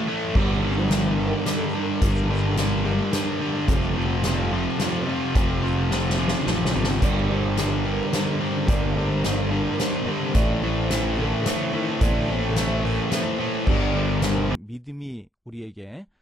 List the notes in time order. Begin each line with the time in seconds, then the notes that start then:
Already playing: E3 C4 A4
0.08 A2 E3 A3
0.35 G1 G2 D3 G3 D4 A#4, kick, crash
0.63 G2 D3 G3
0.91 G2 D3 G3, snare, closed hi-hat
1.19 G2 D3 G3
1.46 G2 D3 G3, snare, closed hi-hat
1.74 G2 D3 G3
2.02 G1 G2 D3 G3, kick, closed hi-hat
2.30 G2 D3 G3
2.57 G2 D3 G3, snare, closed hi-hat
2.85 G2 D3 G3
3.13 G2 D3 G3, snare, closed hi-hat
3.41 G2 D3 G3
3.68 F1 F2 C3 F3 G3 F4 A4, kick, closed hi-hat
3.97 F2 C3 F3
4.24 F2 C3 F3, snare, closed hi-hat
4.52 F2 C3 F3
4.80 F2 C3 F3, snare, closed hi-hat
5.08 F2 C3 F3
5.35 F1 F2 C3 F3, kick, closed hi-hat
5.63 F2 C3 F3
5.91 F2 C3 F3, snare
6.10 snare
6.18 F2 C3 F3
6.28 snare
6.47 A1 F2 C3 F3, snare
6.65 snare
6.74 G1 F2 C3 F3
6.84 snare
7.02 G1 G2 D3 G3 D4 A#4 D5, kick, closed hi-hat, crash
7.29 G2 D3 G3 C5
7.57 G2 D3 G3, snare, closed hi-hat
7.85 G2 D3 G3 A#4
8.13 G2 D3 G3 C5, snare, closed hi-hat
8.41 G2 D3 G3
8.68 G1 G2 D3 G3 D5, kick, closed hi-hat
8.96 G2 D3 G3 C5
9.24 G2 D3 G3, snare, closed hi-hat
9.51 G2 D3 G3 A#4
9.79 G2 D3 G3 C5, snare, closed hi-hat
10.07 G2 D3 G3
10.34 A1 A2 E3 A3 C4 A4 D5, kick, closed hi-hat
10.63 A2 E3 A3 C5
10.91 A2 E3 A3, snare, closed hi-hat
11.18 A2 E3 A3 A#4
11.46 A2 E3 A3 C5, snare, closed hi-hat
11.73 A2 E3 A3
12.01 A1 A2 E3 A3 D5, kick, closed hi-hat
12.29 A2 E3 A3 C5
12.56 A2 E3 A3, snare, closed hi-hat
12.84 A2 E3 A3 A#4
13.12 A2 E3 A3 C5, snare, closed hi-hat
13.39 A2 E3 A3
13.67 G1 G2 D3 G3 D4 A#4 D5, kick, crash
13.94 G2 D3 G3 C5
14.22 G2 D3 G3, snare, closed hi-hat
14.50 G2 D3 G3 A#4